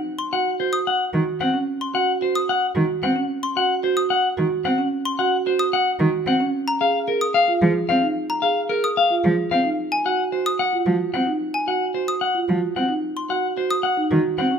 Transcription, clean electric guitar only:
\new Staff \with { instrumentName = "Clean electric guitar" } { \time 3/4 \key ges \lydian \tempo 4 = 111 r8 ges''16 r16 c''16 r16 ges''16 r8. ges''16 r16 | r8 ges''16 r16 c''16 r16 ges''16 r8. ges''16 r16 | r8 ges''16 r16 c''16 r16 ges''16 r8. ges''16 r16 | r8 ges''16 r16 c''16 r16 ges''16 r8. ges''16 r16 |
r8 f''16 r16 bes'16 r16 f''16 r8. f''16 r16 | r8 f''16 r16 bes'16 r16 f''16 r8. f''16 r16 | r8 ges''16 r16 c''16 r16 ges''16 r8. ges''16 r16 | r8 ges''16 r16 c''16 r16 ges''16 r8. ges''16 r16 |
r8 ges''16 r16 c''16 r16 ges''16 r8. ges''16 r16 | }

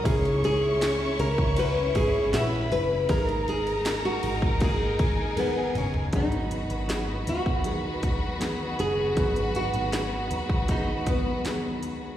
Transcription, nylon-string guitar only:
\new Staff \with { instrumentName = "Nylon-string guitar" } { \time 4/4 \key gis \minor \tempo 4 = 79 gis'8 gis'4 ais'8 b'8 gis'8 e'8 b'8 | ais'8 gis'8. fis'8. gis'4 b8 cis'8 | dis'4. fis'2 gis'8~ | gis'8 fis'4. dis'8 b4 r8 | }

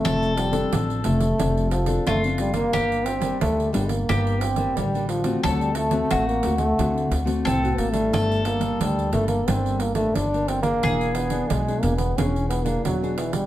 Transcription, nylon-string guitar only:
\new Staff \with { instrumentName = "Nylon-string guitar" } { \time 4/4 \key g \minor \tempo 4 = 89 << { <c' d' a'>8. <c' d' a'>8. <c' d' a'>16 r16 <c' d' a'>8 r16 <c' d' a'>8 <c' d' a'>8 <g bes d'>16~ | <g bes d'>8. <g bes d'>8. <g bes d'>16 r16 <g bes d'>8 r16 <g bes d'>8 <g bes d'>8 <a c' fis'>16~ | <a c' fis'>8. <a c' fis'>8. <a c' fis'>16 r16 <a c' fis'>8. <a c' fis'>8 <a c' fis'>8 <g d'>16~ | <g d'>8. <g bes d'>8. <g bes d'>16 r16 <g bes d'>8 r16 <g bes d'>8 <g bes d'>8 <d' aes'>16~ |
<d' aes'>8. <b d' gis'>8 <b d' gis'>8. <b gis'>8. <b d' gis'>8 <b d' gis'>8. | } \\ { f4 f4 f4 f4 | g,4 d4 g,4 d4 | d4 r4 d4 a,4 | g,4 d4 g,4 d4 |
e4 b,4 e4 b,4 | } >> }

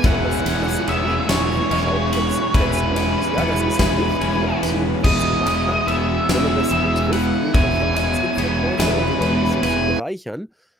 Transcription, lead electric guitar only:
\new Staff \with { instrumentName = "Lead electric guitar" } { \time 6/8 \key e \major \tempo 4. = 48 fis''4 e''8 cis''4. | b'2~ b'8 r8 | dis''4 e''4. fis''8 | gis''4. b'4 gis''8 | }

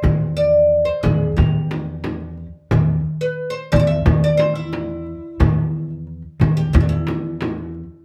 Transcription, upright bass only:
\new Staff \with { instrumentName = "Upright bass" } { \clef bass \time 4/4 \tempo 4 = 89 e,4. e,8 e,2 | e,8 r4 e,8 e,2 | e,4. e,8 e,2 | }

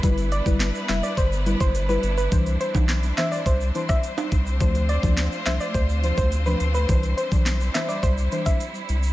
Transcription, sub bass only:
\new Staff \with { instrumentName = "Sub bass" } { \clef bass \time 4/4 \key c \major \tempo 4 = 105 g,,8. g,,8 r16 f,,16 r16 g,,8. g,,8. g,,8 | c,8 r16 b,,8. r8 c,8 r4 c,8 | d,8. d,8 r16 c,16 r16 d,8. d,8. d,8 | c,8 r16 b,,8. r8 c,8 r4 c,8 | }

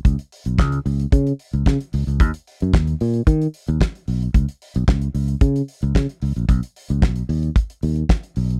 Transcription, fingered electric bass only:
\new Staff \with { instrumentName = "Fingered electric bass" } { \clef bass \time 4/4 \key dis \phrygian \tempo 4 = 112 cis,16 r8 b,,16 cis,8 cis,8 cis8 r16 cis,16 cis16 r16 cis,16 cis,16 | dis,16 r8 fis,16 dis,8 ais,8 dis8 r16 dis,16 r8 b,,8 | cis,16 r8 b,,16 cis,8 cis,8 cis8 r16 cis,16 cis16 r16 cis,16 ais,,16 | b,,16 r8 cis,16 b,,8 dis,8 r8 dis,8 r8 b,,8 | }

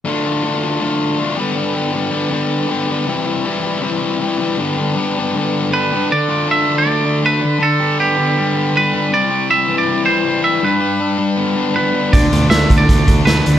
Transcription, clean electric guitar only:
\new Staff \with { instrumentName = "Clean electric guitar" } { \time 4/4 \key g \mixolydian \tempo 4 = 159 r1 | r1 | r1 | r2. b'4 |
d''4 e''8. d''4~ d''16 b'4 | a'4 g'2 b'4 | d''4 e''8. d''8. c''4 e''8 | b'4. r4. b'4 |
d''4 e''8. d''4~ d''16 b'4 | }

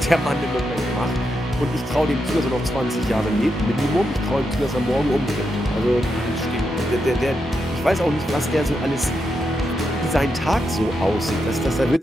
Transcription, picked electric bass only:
\new Staff \with { instrumentName = "Picked electric bass" } { \clef bass \time 4/4 \key e \lydian \tempo 4 = 80 b,,4 b,,8 b,,8 b,,8 b,,8 b,,4 | gis,,8 gis,,8 gis,,8 gis,,8 gis,,8 gis,,8 gis,,8 gis,,8 | e,,4 e,,8 e,,8 e,,8 e,,8 e,,4 | e,,8 e,,8 e,,8 e,,8 e,,8 e,,8 e,,8 ais,,8 | }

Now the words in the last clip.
der Mann im Moment macht. Und ich traue dem zu, dass er noch 20 Jahre lebt, Minimum. Ich traue ihm zu, dass er morgen umkippt. Also, hm, stimmt, ja. Der, der, der, ich weiß auch nicht, was der so alles wie sein Tag so aussieht. Das, das, da wird